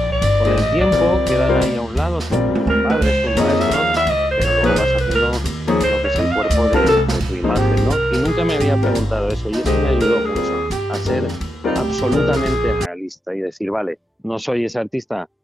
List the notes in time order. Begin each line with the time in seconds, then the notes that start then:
Already playing: A#1 D5
0.10 D5, kick
0.21 G1, hi-hat pedal, ride
0.45 G#3 D4 G4 C5 D#5, ride
0.56 A1, snare, ride
0.60 D#5
0.79 D5, kick
0.91 A#1 G3 C4 F4 A#4 D5, snare, ride
1.14 muted upright bass stroke, kick
1.26 C2 D5, hi-hat pedal, ride
1.49 G3 C4 F4 A#4 C5
1.60 D2, hi-hat pedal, ride
1.95 D#2, ride
2.19 snare
2.30 A#1 G3 C4 F4 A#4 D5, hi-hat pedal, high tom
2.53 muted upright bass stroke, high tom
2.66 D2 A#4, high tom
2.90 B4, high tom
3.01 C#2 C5, kick, crash
3.26 C#5
3.35 F2 F3 A#3 D#4 G#4 C#5, hi-hat pedal, ride
3.40 D#5
3.48 snare
3.60 E5, snare
3.70 D#2, hi-hat pedal, ride
3.74 F5
3.94 E5, snare, ride
4.05 C#2, ride
4.10 D#5
4.31 C5
4.40 A#1, hi-hat pedal, ride
4.44 C#5
4.62 F3 A#3 D#4 G#4 B4 C#5, ride
4.75 C2 C5, hi-hat pedal, ride
4.98 B4, ride
5.10 C#2, ride
5.15 A#4
5.33 snare, ride
5.44 D#2, hi-hat pedal, ride
5.67 F3 A#3 D#4 G#4 C#5, ride
5.80 C#2 C5, hi-hat pedal, ride
6.04 C#5
6.15 F2 D#5, ride
6.31 F5
6.37 muted upright bass stroke
6.42 D#5
6.50 D2, hi-hat pedal, ride
6.55 D5
6.72 D3 G3 C4 F4 A4 A#4, muted upright bass stroke, kick, ride
6.84 C2 A4, snare
6.97 high tom
7.08 snare
7.20 A#1, kick, snare, crash
7.42 F3 G#3 A#3 D#4 C5, muted upright bass stroke, kick
7.54 G#1 G4, hi-hat pedal, ride
7.77 kick, ride
7.89 C2 A#4, hi-hat pedal
8.13 snare
8.24 A#1 G#4, ride
8.48 snare
8.60 G#1 G4, hi-hat pedal, ride
8.82 G3 C4 F4 A#4 D5, ride
8.95 G1, hi-hat pedal, ride
9.29 A#1, ride
9.52 D#4, muted upright bass stroke, snare
9.64 C2 D3 G#3 G4 C5 D#5, snare, hi-hat pedal, ride
9.88 kick
10.00 D2 A#4, hi-hat pedal, ride
10.25 G#4
10.35 D#2 G3 C4 F4 A#4 D5, ride
10.70 G2 G4, hi-hat pedal, ride
10.93 snare, ride
11.05 F2 D#3 G#3 D4 G4 A#4, ride
11.28 snare
11.40 D#2, ride
11.64 G3 C4 D#4 F4 A#4 D5
11.76 D2 G4, hi-hat pedal, ride
11.87 A#1
11.98 G#1, ride
12.11 C2 F3 A#3 D#4 G#4 A#4 D5, hi-hat pedal
12.33 G#4, snare, ride
12.45 A#1, snare, ride
12.68 kick
12.80 G1, hi-hat pedal, ride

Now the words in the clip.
Con el tiempo quedan ahí a un lado, son tus padres, tus maestros, pero luego vas haciendo lo que es el cuerpo de, de tu imagen, ¿no? Y nunca me había preguntado eso y eso me ayudó mucho a ser absolutamente realista y decir, vale, no soy ese artista